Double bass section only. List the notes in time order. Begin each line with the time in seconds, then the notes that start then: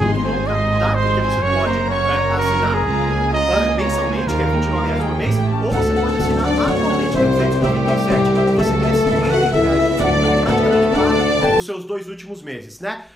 0.00 G#1
1.42 F#1
2.84 C#2
4.28 D#2
5.24 A1
5.72 D2
6.21 D2
6.69 D2
7.16 C2
7.64 C2
8.11 C2
8.59 C#2
9.06 C#2
9.54 C#2
10.01 D2
10.47 D2
10.94 D2
11.43 G1